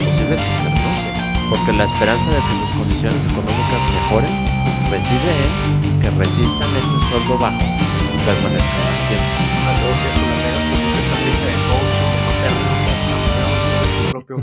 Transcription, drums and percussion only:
0.18 kick medium
0.38 open hi-hat medium
0.77 kick loud
0.77 open hi-hat medium
0.87 snare soft
1.16 open hi-hat medium
1.35 kick medium
1.54 snare loud
1.54 open hi-hat medium
1.74 kick medium
1.93 open hi-hat medium
2.32 kick loud
2.32 crash loud
2.71 open hi-hat medium
2.91 kick medium
3.10 snare loud
3.10 open hi-hat medium
3.29 kick medium
3.50 open hi-hat medium
3.88 kick loud
3.88 open hi-hat medium
3.99 snare soft
4.27 open hi-hat medium
4.47 kick medium
4.66 snare loud
4.66 open hi-hat medium
4.86 kick medium
5.06 open hi-hat medium
5.45 kick loud
5.45 open hi-hat medium
5.57 snare soft
5.85 open hi-hat medium
6.04 kick medium
6.24 snare loud
6.24 open hi-hat medium
6.43 kick medium
6.62 open hi-hat medium
7.01 kick loud
7.01 open hi-hat medium
7.13 snare soft
7.41 open hi-hat medium
7.61 kick medium
7.80 snare loud
7.80 open hi-hat medium
8.00 kick medium
8.21 snare medium
8.41 snare medium
8.60 kick loud
8.60 crash loud
8.60 crash medium
8.80 crash medium
8.99 crash loud
9.19 kick medium
9.19 crash medium
9.39 snare loud
9.39 crash medium
9.58 crash medium
9.77 kick loud
9.77 crash loud
9.97 crash medium
10.16 kick loud
10.16 crash loud
10.36 crash medium
10.56 crash loud
10.75 kick medium
10.75 crash medium
10.94 snare loud
10.94 crash medium
11.14 crash medium
11.24 snare soft
11.33 kick medium
11.33 crash loud
11.53 crash medium
11.72 kick loud
11.72 crash medium
11.91 crash medium
12.10 crash medium
12.30 kick medium
12.30 crash medium
12.49 snare loud
12.49 crash loud
12.69 crash medium
12.79 snare soft
12.88 kick loud
12.88 crash medium
13.08 crash medium
13.27 kick loud
13.27 crash loud
13.46 crash medium
13.65 crash loud
13.84 kick loud
13.84 crash medium
14.05 snare medium

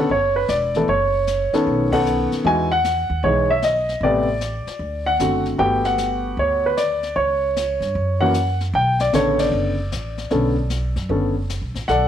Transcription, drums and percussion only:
0.09 brush sweep soft
0.48 snare medium
0.48 hi-hat pedal soft
0.75 snare soft
0.88 brush sweep soft
1.27 snare medium
1.27 hi-hat pedal medium
1.53 snare soft
1.66 brush sweep soft
1.92 kick medium
1.92 ride medium
2.06 hi-hat pedal soft
2.32 snare soft
2.46 brush sweep soft
2.84 snare medium
2.84 hi-hat pedal soft
3.23 brush sweep soft
3.62 snare medium
3.62 hi-hat pedal soft
3.89 snare soft
4.03 brush sweep soft
4.41 snare soft
4.41 hi-hat pedal soft
4.67 snare soft
4.80 brush sweep soft
5.20 snare soft
5.20 hi-hat pedal medium
5.45 snare soft
5.59 brush sweep soft
5.85 snare soft
5.98 snare soft
5.98 hi-hat pedal soft
6.37 brush sweep soft
6.77 snare medium
6.77 hi-hat pedal soft
7.03 snare soft
7.17 brush sweep soft
7.57 snare medium
7.57 hi-hat pedal soft
7.82 snare soft
7.96 brush sweep soft
8.34 snare soft
8.34 hi-hat pedal medium
8.61 snare soft
8.75 brush sweep soft
9.00 snare soft
9.13 snare medium
9.13 hi-hat pedal soft
9.39 snare medium
9.39 ride medium
9.53 brush sweep soft
9.92 snare medium
9.92 hi-hat pedal medium
10.18 snare soft
10.30 brush sweep soft
10.30 snare soft
10.57 kick soft
10.70 snare soft
10.70 hi-hat pedal soft
10.96 snare soft
11.10 brush sweep soft
11.50 snare soft
11.50 hi-hat pedal medium
11.75 snare soft
11.89 brush sweep soft
11.89 snare soft

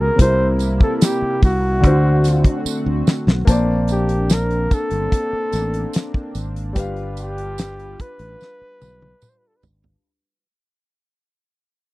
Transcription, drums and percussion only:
0.19 kick loud
0.19 closed hi-hat loud
0.19 tambourine medium
0.59 closed hi-hat medium
0.59 tambourine soft
0.81 kick loud
1.01 snare loud
1.01 closed hi-hat loud
1.01 tambourine medium
1.42 kick loud
1.42 open hi-hat soft
1.42 tambourine soft
1.84 kick medium
1.84 closed hi-hat medium
2.24 snare soft
2.24 closed hi-hat medium
2.24 tambourine medium
2.44 kick loud
2.44 closed hi-hat medium
2.66 tambourine medium
3.07 snare loud
3.07 tambourine medium
3.28 snare loud
3.47 kick loud
3.47 closed hi-hat loud
3.47 tambourine medium
3.88 closed hi-hat medium
3.88 tambourine soft
4.09 closed hi-hat medium
4.30 snare loud
4.30 closed hi-hat medium
4.30 tambourine medium
4.51 closed hi-hat soft
4.71 kick loud
4.71 closed hi-hat medium
4.71 tambourine soft
4.91 closed hi-hat medium
5.12 kick medium
5.12 closed hi-hat medium
5.12 tambourine soft
5.52 snare soft
5.52 closed hi-hat medium
5.52 tambourine soft
5.74 closed hi-hat medium
5.93 snare loud
5.93 closed hi-hat medium
5.93 tambourine medium
6.14 kick medium
6.35 closed hi-hat medium
6.35 tambourine soft
6.56 closed hi-hat medium
6.76 kick loud
6.76 closed hi-hat loud
6.76 tambourine soft
6.96 closed hi-hat soft
7.17 closed hi-hat medium
7.17 tambourine soft
7.38 closed hi-hat medium
7.58 snare loud
7.58 closed hi-hat loud
7.58 tambourine medium
7.79 closed hi-hat soft
8.00 kick medium
8.00 closed hi-hat medium
8.19 closed hi-hat medium
8.41 snare medium
8.41 tambourine soft
8.82 high tom medium
8.82 tambourine soft
9.02 high tom medium
9.22 mid tom medium
9.22 tambourine medium
9.63 floor tom loud
9.63 tambourine soft
9.84 floor tom medium

